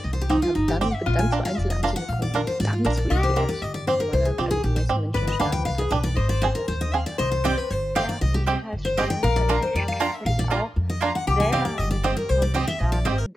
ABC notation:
X:1
M:4/4
L:1/8
Q:1/4=235
K:Cm
V:1 name="Steel-string acoustic guitar"
(3e c G E F E G g =e | f a g f d e f ^f | f d B c d F B d | e c B d e d c B |
c A F A G c z2 | d e f g f A =B d | e d c B c e f d | e c d =B c2 f d |
e G z3 c e g | f d B c d f g =e | f d z3 e f ^f | g a f d e d c B |
c d e =e _e d c B |]
V:2 name="Mandolin"
z8 | z8 | z8 | z8 |
z8 | z8 | z8 | z2 [CGeg] z3 [CGeg] z |
z2 [CGeg] z3 [CGeg] z | z2 [B,Fdb] z3 [B,Fdb] z | z2 [B,Fdb] z3 [B,Fdb] z | z2 [CGeg] z3 [CGeg] z |
z2 [CGeg] z3 [CGeg] z |]
V:3 name="Resonator guitar played with a steel bar"
E8 | F8- | F6- F z | G8- |
G8 | =B8 | c6- c z | c8- |
c8 | B8- | B6- B z | G8- |
G8 |]
V:4 name="Five-string banjo"
z2 [CG] z3 [CG] z | z2 [DFB] z3 [DFB] z | z2 [DFB] z3 [DFB] z | z2 [CG] z3 [CG] z |
z2 [CG] z3 [CG] z | z2 [DG] z3 [DG] z | z2 [CA] z3 [CA] z | z2 [CG] z3 [CG] z |
z2 [CG] z3 [CG] z | z2 [DFB] z3 [DFB] z | z2 [DFB] z3 [DFB] z | z2 [CG] z3 [CG] z |
z2 [CG] z3 [CG] z |]
V:5 name="Upright bass" clef=bass
C,,4 G,,,4 | B,,,4 F,,,4 | B,,,4 A,,,2 B,,,2 | C,,4 G,,,4 |
C,,2 C,,2 B,,,2 A,,,2 | G,,,2 D,,2 C,,2 =B,,,2 | A,,,4 E,,4 | C,,4 G,,,4 |
C,,4 G,,,4 | B,,,4 F,,4 | B,,,4 F,,4 | C,,4 G,,,4 |
C,,4 B,,,2 A,,,2 |]